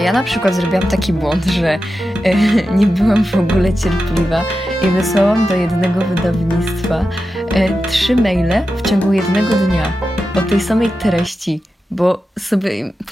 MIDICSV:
0, 0, Header, 1, 5, 480
1, 0, Start_track
1, 0, Key_signature, -1, "major"
1, 0, Tempo, 334635
1, 1651, Time_signature, 4, 2, 24, 8
1, 16164, End_track
2, 0, Start_track
2, 0, Title_t, "Grand piano"
2, 0, Program_c, 0, 0
2, 0, Note_on_c, 0, 57, 78
2, 0, Note_on_c, 0, 69, 66
2, 363, Note_off_c, 0, 57, 0
2, 366, Note_off_c, 0, 69, 0
2, 450, Note_on_c, 0, 65, 57
2, 451, Note_on_c, 0, 77, 67
2, 844, Note_off_c, 0, 65, 0
2, 845, Note_off_c, 0, 77, 0
2, 925, Note_on_c, 0, 58, 69
2, 930, Note_on_c, 0, 70, 69
2, 1124, Note_off_c, 0, 58, 0
2, 1127, Note_off_c, 0, 70, 0
2, 1169, Note_on_c, 0, 57, 65
2, 1174, Note_on_c, 0, 69, 65
2, 1564, Note_off_c, 0, 57, 0
2, 1567, Note_off_c, 0, 69, 0
2, 1654, Note_on_c, 0, 52, 69
2, 1658, Note_on_c, 0, 64, 78
2, 2047, Note_off_c, 0, 52, 0
2, 2050, Note_off_c, 0, 64, 0
2, 2133, Note_on_c, 0, 58, 70
2, 2137, Note_on_c, 0, 70, 69
2, 2330, Note_off_c, 0, 58, 0
2, 2332, Note_off_c, 0, 70, 0
2, 2381, Note_on_c, 0, 55, 62
2, 2385, Note_on_c, 0, 67, 71
2, 2771, Note_off_c, 0, 55, 0
2, 2774, Note_off_c, 0, 67, 0
2, 2855, Note_on_c, 0, 58, 69
2, 2855, Note_on_c, 0, 70, 77
2, 3248, Note_off_c, 0, 58, 0
2, 3249, Note_off_c, 0, 70, 0
2, 3343, Note_on_c, 0, 53, 81
2, 3344, Note_on_c, 0, 65, 89
2, 3734, Note_off_c, 0, 53, 0
2, 3734, Note_off_c, 0, 65, 0
2, 3824, Note_on_c, 0, 57, 76
2, 3827, Note_on_c, 0, 69, 74
2, 4214, Note_off_c, 0, 57, 0
2, 4216, Note_off_c, 0, 69, 0
2, 4301, Note_on_c, 0, 65, 68
2, 4307, Note_on_c, 0, 77, 63
2, 4693, Note_off_c, 0, 65, 0
2, 4696, Note_off_c, 0, 77, 0
2, 4780, Note_on_c, 0, 60, 68
2, 4782, Note_on_c, 0, 72, 70
2, 4975, Note_off_c, 0, 60, 0
2, 4976, Note_off_c, 0, 72, 0
2, 5022, Note_on_c, 0, 57, 64
2, 5024, Note_on_c, 0, 69, 68
2, 5414, Note_off_c, 0, 57, 0
2, 5415, Note_off_c, 0, 69, 0
2, 5502, Note_on_c, 0, 53, 79
2, 5506, Note_on_c, 0, 65, 69
2, 5894, Note_off_c, 0, 53, 0
2, 5896, Note_off_c, 0, 65, 0
2, 5973, Note_on_c, 0, 60, 67
2, 5977, Note_on_c, 0, 72, 66
2, 6172, Note_off_c, 0, 60, 0
2, 6174, Note_off_c, 0, 72, 0
2, 6209, Note_on_c, 0, 57, 57
2, 6212, Note_on_c, 0, 69, 55
2, 6607, Note_off_c, 0, 57, 0
2, 6608, Note_off_c, 0, 69, 0
2, 6697, Note_on_c, 0, 60, 64
2, 6699, Note_on_c, 0, 72, 69
2, 7091, Note_off_c, 0, 60, 0
2, 7093, Note_off_c, 0, 72, 0
2, 7178, Note_on_c, 0, 53, 84
2, 7186, Note_on_c, 0, 65, 82
2, 7572, Note_off_c, 0, 53, 0
2, 7576, Note_off_c, 0, 65, 0
2, 7664, Note_on_c, 0, 57, 74
2, 7666, Note_on_c, 0, 69, 73
2, 8056, Note_off_c, 0, 57, 0
2, 8057, Note_off_c, 0, 69, 0
2, 8137, Note_on_c, 0, 65, 67
2, 8145, Note_on_c, 0, 77, 62
2, 8531, Note_off_c, 0, 65, 0
2, 8536, Note_off_c, 0, 77, 0
2, 8621, Note_on_c, 0, 72, 64
2, 8622, Note_on_c, 0, 60, 65
2, 8817, Note_off_c, 0, 72, 0
2, 8818, Note_off_c, 0, 60, 0
2, 8859, Note_on_c, 0, 57, 67
2, 8866, Note_on_c, 0, 69, 65
2, 9253, Note_off_c, 0, 57, 0
2, 9257, Note_off_c, 0, 69, 0
2, 9339, Note_on_c, 0, 53, 80
2, 9343, Note_on_c, 0, 65, 75
2, 9733, Note_off_c, 0, 53, 0
2, 9735, Note_off_c, 0, 65, 0
2, 9830, Note_on_c, 0, 58, 74
2, 9833, Note_on_c, 0, 70, 67
2, 10022, Note_off_c, 0, 58, 0
2, 10024, Note_off_c, 0, 70, 0
2, 10070, Note_on_c, 0, 57, 61
2, 10072, Note_on_c, 0, 69, 62
2, 10459, Note_off_c, 0, 57, 0
2, 10460, Note_off_c, 0, 69, 0
2, 10541, Note_on_c, 0, 58, 71
2, 10543, Note_on_c, 0, 70, 71
2, 10933, Note_off_c, 0, 58, 0
2, 10935, Note_off_c, 0, 70, 0
2, 11021, Note_on_c, 0, 52, 92
2, 11022, Note_on_c, 0, 64, 87
2, 11413, Note_off_c, 0, 52, 0
2, 11414, Note_off_c, 0, 64, 0
2, 11490, Note_on_c, 0, 55, 70
2, 11498, Note_on_c, 0, 67, 68
2, 11886, Note_off_c, 0, 55, 0
2, 11891, Note_off_c, 0, 67, 0
2, 11980, Note_on_c, 0, 64, 61
2, 11984, Note_on_c, 0, 76, 60
2, 12372, Note_off_c, 0, 64, 0
2, 12374, Note_off_c, 0, 76, 0
2, 12457, Note_on_c, 0, 58, 74
2, 12461, Note_on_c, 0, 70, 71
2, 12653, Note_off_c, 0, 58, 0
2, 12656, Note_off_c, 0, 70, 0
2, 12697, Note_on_c, 0, 55, 58
2, 12704, Note_on_c, 0, 67, 65
2, 13089, Note_off_c, 0, 55, 0
2, 13093, Note_off_c, 0, 67, 0
2, 13179, Note_on_c, 0, 53, 77
2, 13183, Note_on_c, 0, 65, 82
2, 13570, Note_off_c, 0, 53, 0
2, 13573, Note_off_c, 0, 65, 0
2, 13659, Note_on_c, 0, 60, 67
2, 13664, Note_on_c, 0, 72, 71
2, 13854, Note_off_c, 0, 60, 0
2, 13857, Note_off_c, 0, 72, 0
2, 13894, Note_on_c, 0, 57, 68
2, 13895, Note_on_c, 0, 69, 62
2, 14286, Note_off_c, 0, 57, 0
2, 14287, Note_off_c, 0, 69, 0
2, 14368, Note_on_c, 0, 60, 68
2, 14373, Note_on_c, 0, 72, 73
2, 14762, Note_off_c, 0, 60, 0
2, 14765, Note_off_c, 0, 72, 0
2, 14848, Note_on_c, 0, 53, 84
2, 14852, Note_on_c, 0, 65, 78
2, 15242, Note_off_c, 0, 53, 0
2, 15244, Note_off_c, 0, 65, 0
2, 15330, Note_on_c, 0, 57, 70
2, 15336, Note_on_c, 0, 69, 73
2, 15723, Note_off_c, 0, 57, 0
2, 15726, Note_off_c, 0, 69, 0
2, 15807, Note_on_c, 0, 65, 64
2, 15811, Note_on_c, 0, 77, 65
2, 16164, Note_off_c, 0, 65, 0
2, 16164, Note_off_c, 0, 77, 0
2, 16164, End_track
3, 0, Start_track
3, 0, Title_t, "Trumpet section"
3, 0, Program_c, 1, 61
3, 0, Note_on_c, 1, 65, 71
3, 0, Note_on_c, 1, 70, 89
3, 209, Note_off_c, 1, 65, 0
3, 212, Note_off_c, 1, 70, 0
3, 216, Note_on_c, 1, 69, 92
3, 226, Note_on_c, 1, 65, 75
3, 453, Note_off_c, 1, 69, 0
3, 457, Note_on_c, 1, 70, 87
3, 458, Note_off_c, 1, 65, 0
3, 463, Note_on_c, 1, 67, 74
3, 1415, Note_off_c, 1, 70, 0
3, 1418, Note_off_c, 1, 67, 0
3, 5515, Note_on_c, 1, 64, 76
3, 5525, Note_on_c, 1, 67, 92
3, 5730, Note_off_c, 1, 64, 0
3, 5736, Note_off_c, 1, 67, 0
3, 5758, Note_on_c, 1, 62, 67
3, 5762, Note_on_c, 1, 65, 92
3, 6228, Note_off_c, 1, 62, 0
3, 6230, Note_off_c, 1, 65, 0
3, 6235, Note_on_c, 1, 69, 75
3, 6237, Note_on_c, 1, 72, 105
3, 6674, Note_off_c, 1, 69, 0
3, 6675, Note_off_c, 1, 72, 0
3, 6711, Note_on_c, 1, 72, 101
3, 6716, Note_on_c, 1, 69, 81
3, 7152, Note_off_c, 1, 72, 0
3, 7154, Note_off_c, 1, 69, 0
3, 7179, Note_on_c, 1, 69, 102
3, 7186, Note_on_c, 1, 65, 70
3, 7659, Note_off_c, 1, 69, 0
3, 7660, Note_on_c, 1, 67, 93
3, 7662, Note_off_c, 1, 65, 0
3, 7666, Note_on_c, 1, 64, 67
3, 8106, Note_off_c, 1, 67, 0
3, 8109, Note_off_c, 1, 64, 0
3, 8134, Note_on_c, 1, 65, 76
3, 8148, Note_on_c, 1, 62, 60
3, 8357, Note_off_c, 1, 65, 0
3, 8369, Note_off_c, 1, 62, 0
3, 8374, Note_on_c, 1, 65, 64
3, 8386, Note_on_c, 1, 62, 50
3, 9046, Note_off_c, 1, 65, 0
3, 9052, Note_off_c, 1, 62, 0
3, 13175, Note_on_c, 1, 69, 102
3, 13187, Note_on_c, 1, 65, 77
3, 13398, Note_off_c, 1, 69, 0
3, 13404, Note_off_c, 1, 65, 0
3, 13411, Note_on_c, 1, 72, 105
3, 13423, Note_on_c, 1, 69, 75
3, 13858, Note_off_c, 1, 72, 0
3, 13865, Note_off_c, 1, 69, 0
3, 13889, Note_on_c, 1, 72, 95
3, 13904, Note_on_c, 1, 69, 65
3, 14113, Note_off_c, 1, 69, 0
3, 14114, Note_off_c, 1, 72, 0
3, 14130, Note_on_c, 1, 69, 82
3, 14146, Note_on_c, 1, 65, 57
3, 14349, Note_off_c, 1, 69, 0
3, 14363, Note_off_c, 1, 65, 0
3, 14367, Note_on_c, 1, 69, 91
3, 14388, Note_on_c, 1, 65, 74
3, 14586, Note_off_c, 1, 65, 0
3, 14592, Note_off_c, 1, 69, 0
3, 14604, Note_on_c, 1, 65, 83
3, 14632, Note_on_c, 1, 60, 72
3, 14830, Note_off_c, 1, 65, 0
3, 14836, Note_on_c, 1, 67, 89
3, 14845, Note_off_c, 1, 60, 0
3, 14860, Note_on_c, 1, 64, 68
3, 14947, Note_off_c, 1, 67, 0
3, 14966, Note_off_c, 1, 64, 0
3, 15074, Note_on_c, 1, 65, 85
3, 15101, Note_on_c, 1, 62, 62
3, 15186, Note_off_c, 1, 65, 0
3, 15206, Note_off_c, 1, 62, 0
3, 15320, Note_on_c, 1, 65, 81
3, 15340, Note_on_c, 1, 62, 61
3, 16164, Note_off_c, 1, 62, 0
3, 16164, Note_off_c, 1, 65, 0
3, 16164, End_track
4, 0, Start_track
4, 0, Title_t, "Upright bass"
4, 0, Program_c, 2, 32
4, 0, Note_on_c, 2, 46, 95
4, 369, Note_off_c, 2, 46, 0
4, 450, Note_on_c, 2, 41, 89
4, 1120, Note_off_c, 2, 41, 0
4, 1170, Note_on_c, 2, 36, 104
4, 2291, Note_off_c, 2, 36, 0
4, 2373, Note_on_c, 2, 43, 87
4, 3043, Note_off_c, 2, 43, 0
4, 3091, Note_on_c, 2, 38, 100
4, 4213, Note_off_c, 2, 38, 0
4, 4297, Note_on_c, 2, 33, 93
4, 4967, Note_off_c, 2, 33, 0
4, 5013, Note_on_c, 2, 29, 96
4, 6134, Note_off_c, 2, 29, 0
4, 6213, Note_on_c, 2, 36, 89
4, 6885, Note_off_c, 2, 36, 0
4, 6935, Note_on_c, 2, 38, 86
4, 8056, Note_off_c, 2, 38, 0
4, 8140, Note_on_c, 2, 33, 89
4, 8809, Note_off_c, 2, 33, 0
4, 8855, Note_on_c, 2, 34, 97
4, 9976, Note_off_c, 2, 34, 0
4, 10057, Note_on_c, 2, 41, 90
4, 10727, Note_off_c, 2, 41, 0
4, 10775, Note_on_c, 2, 36, 89
4, 11894, Note_off_c, 2, 36, 0
4, 11976, Note_on_c, 2, 36, 91
4, 12645, Note_off_c, 2, 36, 0
4, 12697, Note_on_c, 2, 41, 90
4, 13813, Note_off_c, 2, 41, 0
4, 13890, Note_on_c, 2, 36, 93
4, 14560, Note_off_c, 2, 36, 0
4, 14608, Note_on_c, 2, 38, 90
4, 15725, Note_off_c, 2, 38, 0
4, 15805, Note_on_c, 2, 33, 88
4, 16164, Note_off_c, 2, 33, 0
4, 16164, End_track
5, 0, Start_track
5, 0, Title_t, "Drums"
5, 203, Note_on_c, 9, 65, 62
5, 204, Note_on_c, 9, 63, 55
5, 347, Note_off_c, 9, 65, 0
5, 348, Note_off_c, 9, 63, 0
5, 447, Note_on_c, 9, 63, 34
5, 590, Note_off_c, 9, 63, 0
5, 683, Note_on_c, 9, 63, 36
5, 686, Note_on_c, 9, 65, 87
5, 827, Note_off_c, 9, 63, 0
5, 829, Note_off_c, 9, 65, 0
5, 927, Note_on_c, 9, 63, 41
5, 930, Note_on_c, 9, 65, 67
5, 1070, Note_off_c, 9, 63, 0
5, 1073, Note_off_c, 9, 65, 0
5, 1165, Note_on_c, 9, 63, 81
5, 1167, Note_on_c, 9, 65, 92
5, 1308, Note_off_c, 9, 63, 0
5, 1311, Note_off_c, 9, 65, 0
5, 1407, Note_on_c, 9, 63, 91
5, 1551, Note_off_c, 9, 63, 0
5, 1653, Note_on_c, 9, 63, 31
5, 1796, Note_off_c, 9, 63, 0
5, 1890, Note_on_c, 9, 63, 30
5, 1891, Note_on_c, 9, 65, 92
5, 2033, Note_off_c, 9, 63, 0
5, 2034, Note_off_c, 9, 65, 0
5, 2127, Note_on_c, 9, 63, 93
5, 2135, Note_on_c, 9, 65, 64
5, 2270, Note_off_c, 9, 63, 0
5, 2279, Note_off_c, 9, 65, 0
5, 2371, Note_on_c, 9, 63, 35
5, 2515, Note_off_c, 9, 63, 0
5, 2612, Note_on_c, 9, 63, 39
5, 2612, Note_on_c, 9, 65, 88
5, 2756, Note_off_c, 9, 63, 0
5, 2756, Note_off_c, 9, 65, 0
5, 2854, Note_on_c, 9, 63, 38
5, 2997, Note_off_c, 9, 63, 0
5, 3092, Note_on_c, 9, 63, 69
5, 3093, Note_on_c, 9, 65, 80
5, 3235, Note_off_c, 9, 63, 0
5, 3236, Note_off_c, 9, 65, 0
5, 3329, Note_on_c, 9, 63, 83
5, 3334, Note_on_c, 9, 65, 66
5, 3472, Note_off_c, 9, 63, 0
5, 3477, Note_off_c, 9, 65, 0
5, 3571, Note_on_c, 9, 65, 94
5, 3573, Note_on_c, 9, 63, 30
5, 3714, Note_off_c, 9, 65, 0
5, 3716, Note_off_c, 9, 63, 0
5, 3815, Note_on_c, 9, 63, 34
5, 3959, Note_off_c, 9, 63, 0
5, 4056, Note_on_c, 9, 65, 66
5, 4057, Note_on_c, 9, 63, 65
5, 4200, Note_off_c, 9, 63, 0
5, 4200, Note_off_c, 9, 65, 0
5, 4297, Note_on_c, 9, 63, 34
5, 4440, Note_off_c, 9, 63, 0
5, 4533, Note_on_c, 9, 65, 91
5, 4539, Note_on_c, 9, 63, 39
5, 4677, Note_off_c, 9, 65, 0
5, 4682, Note_off_c, 9, 63, 0
5, 4776, Note_on_c, 9, 65, 67
5, 4781, Note_on_c, 9, 63, 35
5, 4920, Note_off_c, 9, 65, 0
5, 4924, Note_off_c, 9, 63, 0
5, 5014, Note_on_c, 9, 65, 97
5, 5014, Note_on_c, 9, 66, 77
5, 5015, Note_on_c, 9, 63, 76
5, 5157, Note_off_c, 9, 65, 0
5, 5157, Note_off_c, 9, 66, 0
5, 5159, Note_off_c, 9, 63, 0
5, 5251, Note_on_c, 9, 63, 84
5, 5394, Note_off_c, 9, 63, 0
5, 5494, Note_on_c, 9, 60, 64
5, 5496, Note_on_c, 9, 63, 28
5, 5638, Note_off_c, 9, 60, 0
5, 5640, Note_off_c, 9, 63, 0
5, 5734, Note_on_c, 9, 65, 100
5, 5738, Note_on_c, 9, 63, 32
5, 5878, Note_off_c, 9, 65, 0
5, 5882, Note_off_c, 9, 63, 0
5, 5977, Note_on_c, 9, 63, 103
5, 5977, Note_on_c, 9, 65, 68
5, 5978, Note_on_c, 9, 60, 56
5, 6120, Note_off_c, 9, 63, 0
5, 6120, Note_off_c, 9, 65, 0
5, 6121, Note_off_c, 9, 60, 0
5, 6217, Note_on_c, 9, 63, 34
5, 6360, Note_off_c, 9, 63, 0
5, 6456, Note_on_c, 9, 63, 35
5, 6457, Note_on_c, 9, 65, 85
5, 6460, Note_on_c, 9, 60, 60
5, 6599, Note_off_c, 9, 63, 0
5, 6601, Note_off_c, 9, 65, 0
5, 6604, Note_off_c, 9, 60, 0
5, 6692, Note_on_c, 9, 63, 35
5, 6836, Note_off_c, 9, 63, 0
5, 6931, Note_on_c, 9, 63, 75
5, 6934, Note_on_c, 9, 60, 58
5, 6934, Note_on_c, 9, 61, 83
5, 6937, Note_on_c, 9, 65, 80
5, 7075, Note_off_c, 9, 63, 0
5, 7077, Note_off_c, 9, 60, 0
5, 7077, Note_off_c, 9, 61, 0
5, 7081, Note_off_c, 9, 65, 0
5, 7170, Note_on_c, 9, 63, 83
5, 7172, Note_on_c, 9, 65, 68
5, 7314, Note_off_c, 9, 63, 0
5, 7316, Note_off_c, 9, 65, 0
5, 7410, Note_on_c, 9, 63, 31
5, 7413, Note_on_c, 9, 65, 101
5, 7414, Note_on_c, 9, 60, 60
5, 7553, Note_off_c, 9, 63, 0
5, 7557, Note_off_c, 9, 65, 0
5, 7558, Note_off_c, 9, 60, 0
5, 7648, Note_on_c, 9, 63, 34
5, 7653, Note_on_c, 9, 60, 39
5, 7791, Note_off_c, 9, 63, 0
5, 7797, Note_off_c, 9, 60, 0
5, 7887, Note_on_c, 9, 63, 65
5, 7894, Note_on_c, 9, 60, 59
5, 7895, Note_on_c, 9, 65, 67
5, 8030, Note_off_c, 9, 63, 0
5, 8038, Note_off_c, 9, 60, 0
5, 8039, Note_off_c, 9, 65, 0
5, 8126, Note_on_c, 9, 63, 37
5, 8269, Note_off_c, 9, 63, 0
5, 8369, Note_on_c, 9, 63, 33
5, 8372, Note_on_c, 9, 65, 87
5, 8374, Note_on_c, 9, 60, 67
5, 8512, Note_off_c, 9, 63, 0
5, 8515, Note_off_c, 9, 65, 0
5, 8517, Note_off_c, 9, 60, 0
5, 8608, Note_on_c, 9, 63, 38
5, 8612, Note_on_c, 9, 60, 32
5, 8616, Note_on_c, 9, 65, 67
5, 8751, Note_off_c, 9, 63, 0
5, 8756, Note_off_c, 9, 60, 0
5, 8759, Note_off_c, 9, 65, 0
5, 8846, Note_on_c, 9, 63, 72
5, 8852, Note_on_c, 9, 65, 100
5, 8854, Note_on_c, 9, 60, 65
5, 8854, Note_on_c, 9, 61, 71
5, 8990, Note_off_c, 9, 63, 0
5, 8995, Note_off_c, 9, 65, 0
5, 8998, Note_off_c, 9, 60, 0
5, 8998, Note_off_c, 9, 61, 0
5, 9091, Note_on_c, 9, 63, 81
5, 9096, Note_on_c, 9, 60, 33
5, 9235, Note_off_c, 9, 63, 0
5, 9240, Note_off_c, 9, 60, 0
5, 9332, Note_on_c, 9, 60, 64
5, 9332, Note_on_c, 9, 63, 30
5, 9476, Note_off_c, 9, 60, 0
5, 9476, Note_off_c, 9, 63, 0
5, 9572, Note_on_c, 9, 63, 34
5, 9572, Note_on_c, 9, 65, 98
5, 9716, Note_off_c, 9, 63, 0
5, 9716, Note_off_c, 9, 65, 0
5, 9810, Note_on_c, 9, 65, 70
5, 9813, Note_on_c, 9, 63, 89
5, 9816, Note_on_c, 9, 60, 58
5, 9954, Note_off_c, 9, 65, 0
5, 9956, Note_off_c, 9, 63, 0
5, 9959, Note_off_c, 9, 60, 0
5, 10052, Note_on_c, 9, 63, 36
5, 10196, Note_off_c, 9, 63, 0
5, 10289, Note_on_c, 9, 63, 36
5, 10291, Note_on_c, 9, 65, 88
5, 10293, Note_on_c, 9, 60, 67
5, 10432, Note_off_c, 9, 63, 0
5, 10434, Note_off_c, 9, 65, 0
5, 10437, Note_off_c, 9, 60, 0
5, 10534, Note_on_c, 9, 63, 37
5, 10677, Note_off_c, 9, 63, 0
5, 10767, Note_on_c, 9, 65, 72
5, 10767, Note_on_c, 9, 66, 66
5, 10771, Note_on_c, 9, 60, 63
5, 10771, Note_on_c, 9, 61, 78
5, 10774, Note_on_c, 9, 63, 78
5, 10911, Note_off_c, 9, 65, 0
5, 10911, Note_off_c, 9, 66, 0
5, 10915, Note_off_c, 9, 60, 0
5, 10915, Note_off_c, 9, 61, 0
5, 10918, Note_off_c, 9, 63, 0
5, 11006, Note_on_c, 9, 65, 66
5, 11014, Note_on_c, 9, 63, 84
5, 11150, Note_off_c, 9, 65, 0
5, 11158, Note_off_c, 9, 63, 0
5, 11247, Note_on_c, 9, 65, 100
5, 11255, Note_on_c, 9, 60, 58
5, 11256, Note_on_c, 9, 63, 32
5, 11391, Note_off_c, 9, 65, 0
5, 11399, Note_off_c, 9, 60, 0
5, 11400, Note_off_c, 9, 63, 0
5, 11494, Note_on_c, 9, 60, 36
5, 11494, Note_on_c, 9, 63, 32
5, 11637, Note_off_c, 9, 60, 0
5, 11638, Note_off_c, 9, 63, 0
5, 11729, Note_on_c, 9, 63, 64
5, 11730, Note_on_c, 9, 65, 64
5, 11733, Note_on_c, 9, 60, 63
5, 11872, Note_off_c, 9, 63, 0
5, 11873, Note_off_c, 9, 65, 0
5, 11876, Note_off_c, 9, 60, 0
5, 11972, Note_on_c, 9, 63, 35
5, 12116, Note_off_c, 9, 63, 0
5, 12210, Note_on_c, 9, 63, 38
5, 12211, Note_on_c, 9, 65, 87
5, 12216, Note_on_c, 9, 60, 66
5, 12353, Note_off_c, 9, 63, 0
5, 12355, Note_off_c, 9, 65, 0
5, 12359, Note_off_c, 9, 60, 0
5, 12450, Note_on_c, 9, 65, 67
5, 12452, Note_on_c, 9, 63, 38
5, 12453, Note_on_c, 9, 60, 84
5, 12593, Note_off_c, 9, 65, 0
5, 12595, Note_off_c, 9, 63, 0
5, 12596, Note_off_c, 9, 60, 0
5, 12690, Note_on_c, 9, 65, 97
5, 12690, Note_on_c, 9, 66, 75
5, 12692, Note_on_c, 9, 63, 74
5, 12693, Note_on_c, 9, 61, 82
5, 12834, Note_off_c, 9, 65, 0
5, 12834, Note_off_c, 9, 66, 0
5, 12836, Note_off_c, 9, 63, 0
5, 12837, Note_off_c, 9, 61, 0
5, 12930, Note_on_c, 9, 63, 80
5, 12931, Note_on_c, 9, 61, 97
5, 13074, Note_off_c, 9, 61, 0
5, 13074, Note_off_c, 9, 63, 0
5, 13167, Note_on_c, 9, 63, 35
5, 13172, Note_on_c, 9, 60, 69
5, 13311, Note_off_c, 9, 63, 0
5, 13315, Note_off_c, 9, 60, 0
5, 13408, Note_on_c, 9, 65, 101
5, 13409, Note_on_c, 9, 63, 35
5, 13551, Note_off_c, 9, 65, 0
5, 13553, Note_off_c, 9, 63, 0
5, 13648, Note_on_c, 9, 65, 65
5, 13649, Note_on_c, 9, 60, 53
5, 13649, Note_on_c, 9, 63, 95
5, 13792, Note_off_c, 9, 63, 0
5, 13792, Note_off_c, 9, 65, 0
5, 13793, Note_off_c, 9, 60, 0
5, 13887, Note_on_c, 9, 63, 32
5, 14031, Note_off_c, 9, 63, 0
5, 14125, Note_on_c, 9, 65, 90
5, 14129, Note_on_c, 9, 60, 67
5, 14129, Note_on_c, 9, 63, 33
5, 14269, Note_off_c, 9, 65, 0
5, 14272, Note_off_c, 9, 60, 0
5, 14272, Note_off_c, 9, 63, 0
5, 14361, Note_on_c, 9, 63, 37
5, 14504, Note_off_c, 9, 63, 0
5, 14601, Note_on_c, 9, 65, 68
5, 14602, Note_on_c, 9, 63, 86
5, 14605, Note_on_c, 9, 60, 67
5, 14605, Note_on_c, 9, 61, 74
5, 14745, Note_off_c, 9, 63, 0
5, 14745, Note_off_c, 9, 65, 0
5, 14748, Note_off_c, 9, 60, 0
5, 14748, Note_off_c, 9, 61, 0
5, 14840, Note_on_c, 9, 63, 82
5, 14841, Note_on_c, 9, 65, 63
5, 14983, Note_off_c, 9, 63, 0
5, 14984, Note_off_c, 9, 65, 0
5, 15081, Note_on_c, 9, 63, 28
5, 15082, Note_on_c, 9, 65, 94
5, 15086, Note_on_c, 9, 60, 61
5, 15224, Note_off_c, 9, 63, 0
5, 15226, Note_off_c, 9, 65, 0
5, 15230, Note_off_c, 9, 60, 0
5, 15319, Note_on_c, 9, 63, 34
5, 15328, Note_on_c, 9, 60, 32
5, 15462, Note_off_c, 9, 63, 0
5, 15472, Note_off_c, 9, 60, 0
5, 15559, Note_on_c, 9, 65, 66
5, 15560, Note_on_c, 9, 63, 63
5, 15570, Note_on_c, 9, 60, 53
5, 15703, Note_off_c, 9, 65, 0
5, 15704, Note_off_c, 9, 63, 0
5, 15714, Note_off_c, 9, 60, 0
5, 15801, Note_on_c, 9, 63, 36
5, 15944, Note_off_c, 9, 63, 0
5, 16038, Note_on_c, 9, 63, 38
5, 16042, Note_on_c, 9, 65, 82
5, 16045, Note_on_c, 9, 60, 57
5, 16164, Note_off_c, 9, 60, 0
5, 16164, Note_off_c, 9, 63, 0
5, 16164, Note_off_c, 9, 65, 0
5, 16164, End_track
0, 0, End_of_file